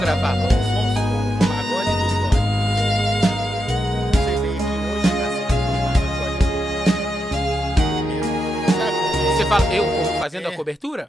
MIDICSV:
0, 0, Header, 1, 7, 480
1, 0, Start_track
1, 0, Tempo, 909091
1, 264, Time_signature, 4, 2, 24, 8
1, 5401, End_track
2, 0, Start_track
2, 0, Title_t, "Violin"
2, 0, Program_c, 0, 40
2, 30, Note_on_c, 0, 77, 91
2, 276, Note_on_c, 0, 78, 109
2, 284, Note_off_c, 0, 77, 0
2, 508, Note_on_c, 0, 80, 95
2, 516, Note_off_c, 0, 78, 0
2, 753, Note_on_c, 0, 82, 102
2, 760, Note_off_c, 0, 80, 0
2, 1228, Note_off_c, 0, 82, 0
2, 1233, Note_on_c, 0, 77, 112
2, 1952, Note_on_c, 0, 78, 91
2, 1960, Note_off_c, 0, 77, 0
2, 2188, Note_off_c, 0, 78, 0
2, 2193, Note_on_c, 0, 77, 91
2, 2298, Note_off_c, 0, 77, 0
2, 2434, Note_on_c, 0, 75, 98
2, 2915, Note_on_c, 0, 77, 87
2, 2923, Note_off_c, 0, 75, 0
2, 3154, Note_on_c, 0, 75, 100
2, 3162, Note_off_c, 0, 77, 0
2, 3384, Note_off_c, 0, 75, 0
2, 3387, Note_on_c, 0, 75, 98
2, 3873, Note_on_c, 0, 77, 86
2, 3881, Note_off_c, 0, 75, 0
2, 4109, Note_off_c, 0, 77, 0
2, 4113, Note_on_c, 0, 78, 92
2, 4219, Note_off_c, 0, 78, 0
2, 4351, Note_on_c, 0, 80, 88
2, 4594, Note_on_c, 0, 82, 109
2, 4602, Note_off_c, 0, 80, 0
2, 5073, Note_on_c, 0, 77, 104
2, 5081, Note_off_c, 0, 82, 0
2, 5401, Note_off_c, 0, 77, 0
2, 5401, End_track
3, 0, Start_track
3, 0, Title_t, "Grand piano"
3, 0, Program_c, 1, 0
3, 0, Control_c, 1, 64, 127
3, 0, Note_on_c, 1, 54, 50
3, 0, Note_on_c, 1, 59, 61
3, 0, Note_on_c, 1, 66, 51
3, 248, Note_off_c, 1, 59, 0
3, 250, Note_off_c, 1, 54, 0
3, 263, Note_on_c, 1, 56, 59
3, 271, Control_c, 1, 64, 0
3, 274, Note_off_c, 1, 66, 0
3, 364, Control_c, 1, 64, 127
3, 505, Note_on_c, 1, 63, 54
3, 739, Note_on_c, 1, 71, 54
3, 983, Note_on_c, 1, 75, 52
3, 1443, Note_off_c, 1, 63, 0
3, 1681, Note_off_c, 1, 71, 0
3, 1706, Note_on_c, 1, 63, 52
3, 1922, Note_off_c, 1, 75, 0
3, 2162, Note_off_c, 1, 56, 0
3, 2170, Note_off_c, 1, 63, 0
3, 2187, Note_on_c, 1, 49, 62
3, 2190, Control_c, 1, 64, 0
3, 2290, Control_c, 1, 64, 127
3, 2424, Note_on_c, 1, 56, 57
3, 2664, Note_on_c, 1, 65, 56
3, 2903, Note_on_c, 1, 68, 55
3, 3363, Note_off_c, 1, 56, 0
3, 3603, Note_off_c, 1, 65, 0
3, 3624, Note_on_c, 1, 56, 50
3, 3842, Note_off_c, 1, 68, 0
3, 4084, Note_off_c, 1, 49, 0
3, 4089, Note_off_c, 1, 56, 0
3, 4100, Note_on_c, 1, 51, 68
3, 4111, Control_c, 1, 64, 0
3, 4216, Control_c, 1, 64, 127
3, 4339, Note_on_c, 1, 58, 55
3, 4586, Note_on_c, 1, 66, 57
3, 4825, Note_on_c, 1, 70, 49
3, 5280, Note_off_c, 1, 58, 0
3, 5401, Note_off_c, 1, 51, 0
3, 5401, Note_off_c, 1, 66, 0
3, 5401, Note_off_c, 1, 70, 0
3, 5401, End_track
4, 0, Start_track
4, 0, Title_t, "Steel-string acoustic guitar"
4, 0, Program_c, 2, 25
4, 0, Note_on_c, 2, 54, 72
4, 0, Note_on_c, 2, 59, 64
4, 0, Note_on_c, 2, 63, 63
4, 27, Note_on_c, 2, 70, 66
4, 264, Note_on_c, 2, 44, 72
4, 266, Note_off_c, 2, 70, 0
4, 268, Note_on_c, 2, 70, 67
4, 313, Note_off_c, 2, 54, 0
4, 504, Note_off_c, 2, 59, 0
4, 506, Note_on_c, 2, 59, 60
4, 737, Note_off_c, 2, 70, 0
4, 744, Note_on_c, 2, 70, 65
4, 911, Note_off_c, 2, 63, 0
4, 984, Note_on_c, 2, 63, 57
4, 1225, Note_on_c, 2, 56, 72
4, 1457, Note_off_c, 2, 70, 0
4, 1464, Note_on_c, 2, 70, 63
4, 1701, Note_off_c, 2, 59, 0
4, 1707, Note_on_c, 2, 59, 60
4, 1937, Note_off_c, 2, 70, 0
4, 1943, Note_on_c, 2, 70, 68
4, 2184, Note_off_c, 2, 44, 0
4, 2184, Note_off_c, 2, 70, 0
4, 2184, Note_on_c, 2, 49, 79
4, 2186, Note_on_c, 2, 68, 70
4, 2232, Note_off_c, 2, 63, 0
4, 2234, Note_off_c, 2, 59, 0
4, 2422, Note_off_c, 2, 56, 0
4, 2422, Note_on_c, 2, 56, 57
4, 2657, Note_off_c, 2, 68, 0
4, 2663, Note_on_c, 2, 68, 64
4, 2904, Note_on_c, 2, 65, 55
4, 3140, Note_on_c, 2, 53, 67
4, 3376, Note_off_c, 2, 68, 0
4, 3382, Note_on_c, 2, 68, 64
4, 3615, Note_off_c, 2, 56, 0
4, 3621, Note_on_c, 2, 56, 66
4, 3858, Note_off_c, 2, 68, 0
4, 3864, Note_on_c, 2, 68, 66
4, 4102, Note_off_c, 2, 49, 0
4, 4104, Note_off_c, 2, 68, 0
4, 4104, Note_on_c, 2, 51, 75
4, 4151, Note_off_c, 2, 56, 0
4, 4343, Note_on_c, 2, 58, 58
4, 4582, Note_off_c, 2, 65, 0
4, 4582, Note_on_c, 2, 65, 62
4, 4824, Note_on_c, 2, 63, 56
4, 4839, Note_off_c, 2, 53, 0
4, 5065, Note_on_c, 2, 54, 67
4, 5297, Note_off_c, 2, 65, 0
4, 5303, Note_on_c, 2, 65, 62
4, 5401, Note_off_c, 2, 51, 0
4, 5401, Note_off_c, 2, 54, 0
4, 5401, Note_off_c, 2, 58, 0
4, 5401, Note_off_c, 2, 63, 0
4, 5401, Note_off_c, 2, 65, 0
4, 5401, End_track
5, 0, Start_track
5, 0, Title_t, "String section"
5, 0, Program_c, 3, 48
5, 0, Note_on_c, 3, 54, 80
5, 0, Note_on_c, 3, 59, 74
5, 0, Note_on_c, 3, 63, 76
5, 240, Note_off_c, 3, 63, 0
5, 266, Note_on_c, 3, 56, 85
5, 2162, Note_off_c, 3, 54, 0
5, 2162, Note_off_c, 3, 59, 0
5, 2180, Note_on_c, 3, 61, 73
5, 2180, Note_on_c, 3, 68, 87
5, 4083, Note_off_c, 3, 61, 0
5, 4084, Note_off_c, 3, 56, 0
5, 4104, Note_on_c, 3, 51, 84
5, 4104, Note_on_c, 3, 63, 74
5, 4104, Note_on_c, 3, 70, 87
5, 4105, Note_on_c, 3, 54, 73
5, 5401, Note_off_c, 3, 51, 0
5, 5401, Note_off_c, 3, 54, 0
5, 5401, Note_off_c, 3, 63, 0
5, 5401, Note_off_c, 3, 68, 0
5, 5401, Note_off_c, 3, 70, 0
5, 5401, End_track
6, 0, Start_track
6, 0, Title_t, "Fretless electric bass"
6, 0, Program_c, 4, 35
6, 24, Note_on_c, 4, 30, 91
6, 247, Note_off_c, 4, 30, 0
6, 266, Note_on_c, 4, 32, 99
6, 844, Note_off_c, 4, 32, 0
6, 986, Note_on_c, 4, 30, 83
6, 1208, Note_off_c, 4, 30, 0
6, 1226, Note_on_c, 4, 32, 98
6, 1924, Note_off_c, 4, 32, 0
6, 1943, Note_on_c, 4, 35, 87
6, 2166, Note_off_c, 4, 35, 0
6, 2183, Note_on_c, 4, 37, 89
6, 2762, Note_off_c, 4, 37, 0
6, 2900, Note_on_c, 4, 35, 91
6, 3141, Note_off_c, 4, 35, 0
6, 3141, Note_on_c, 4, 37, 104
6, 3841, Note_off_c, 4, 37, 0
6, 3861, Note_on_c, 4, 37, 88
6, 4085, Note_off_c, 4, 37, 0
6, 4103, Note_on_c, 4, 39, 100
6, 4682, Note_off_c, 4, 39, 0
6, 4824, Note_on_c, 4, 37, 81
6, 5047, Note_off_c, 4, 37, 0
6, 5065, Note_on_c, 4, 39, 99
6, 5401, Note_off_c, 4, 39, 0
6, 5401, End_track
7, 0, Start_track
7, 0, Title_t, "Drums"
7, 28, Note_on_c, 9, 42, 72
7, 81, Note_off_c, 9, 42, 0
7, 265, Note_on_c, 9, 42, 83
7, 266, Note_on_c, 9, 36, 106
7, 317, Note_off_c, 9, 42, 0
7, 319, Note_off_c, 9, 36, 0
7, 509, Note_on_c, 9, 42, 65
7, 561, Note_off_c, 9, 42, 0
7, 743, Note_on_c, 9, 42, 85
7, 744, Note_on_c, 9, 38, 108
7, 796, Note_off_c, 9, 42, 0
7, 797, Note_off_c, 9, 38, 0
7, 986, Note_on_c, 9, 42, 71
7, 1039, Note_off_c, 9, 42, 0
7, 1103, Note_on_c, 9, 42, 61
7, 1106, Note_on_c, 9, 38, 35
7, 1156, Note_off_c, 9, 42, 0
7, 1159, Note_off_c, 9, 38, 0
7, 1225, Note_on_c, 9, 36, 88
7, 1225, Note_on_c, 9, 42, 79
7, 1278, Note_off_c, 9, 36, 0
7, 1278, Note_off_c, 9, 42, 0
7, 1464, Note_on_c, 9, 42, 77
7, 1517, Note_off_c, 9, 42, 0
7, 1703, Note_on_c, 9, 42, 92
7, 1705, Note_on_c, 9, 38, 115
7, 1756, Note_off_c, 9, 42, 0
7, 1758, Note_off_c, 9, 38, 0
7, 1946, Note_on_c, 9, 42, 72
7, 1998, Note_off_c, 9, 42, 0
7, 2182, Note_on_c, 9, 42, 90
7, 2183, Note_on_c, 9, 36, 115
7, 2235, Note_off_c, 9, 42, 0
7, 2236, Note_off_c, 9, 36, 0
7, 2305, Note_on_c, 9, 42, 49
7, 2358, Note_off_c, 9, 42, 0
7, 2425, Note_on_c, 9, 42, 62
7, 2478, Note_off_c, 9, 42, 0
7, 2661, Note_on_c, 9, 42, 88
7, 2662, Note_on_c, 9, 38, 106
7, 2714, Note_off_c, 9, 38, 0
7, 2714, Note_off_c, 9, 42, 0
7, 2901, Note_on_c, 9, 36, 76
7, 2902, Note_on_c, 9, 42, 67
7, 2954, Note_off_c, 9, 36, 0
7, 2955, Note_off_c, 9, 42, 0
7, 3022, Note_on_c, 9, 38, 35
7, 3075, Note_off_c, 9, 38, 0
7, 3140, Note_on_c, 9, 42, 85
7, 3142, Note_on_c, 9, 36, 86
7, 3193, Note_off_c, 9, 42, 0
7, 3195, Note_off_c, 9, 36, 0
7, 3383, Note_on_c, 9, 36, 93
7, 3384, Note_on_c, 9, 42, 80
7, 3435, Note_off_c, 9, 36, 0
7, 3436, Note_off_c, 9, 42, 0
7, 3623, Note_on_c, 9, 42, 86
7, 3625, Note_on_c, 9, 38, 111
7, 3676, Note_off_c, 9, 42, 0
7, 3678, Note_off_c, 9, 38, 0
7, 3865, Note_on_c, 9, 42, 75
7, 3918, Note_off_c, 9, 42, 0
7, 4102, Note_on_c, 9, 42, 87
7, 4103, Note_on_c, 9, 36, 112
7, 4155, Note_off_c, 9, 42, 0
7, 4156, Note_off_c, 9, 36, 0
7, 4345, Note_on_c, 9, 42, 65
7, 4397, Note_off_c, 9, 42, 0
7, 4582, Note_on_c, 9, 42, 88
7, 4583, Note_on_c, 9, 38, 107
7, 4635, Note_off_c, 9, 38, 0
7, 4635, Note_off_c, 9, 42, 0
7, 4823, Note_on_c, 9, 42, 68
7, 4876, Note_off_c, 9, 42, 0
7, 4943, Note_on_c, 9, 42, 58
7, 4946, Note_on_c, 9, 38, 37
7, 4996, Note_off_c, 9, 42, 0
7, 4999, Note_off_c, 9, 38, 0
7, 5064, Note_on_c, 9, 36, 83
7, 5064, Note_on_c, 9, 42, 83
7, 5116, Note_off_c, 9, 42, 0
7, 5117, Note_off_c, 9, 36, 0
7, 5304, Note_on_c, 9, 42, 80
7, 5357, Note_off_c, 9, 42, 0
7, 5401, End_track
0, 0, End_of_file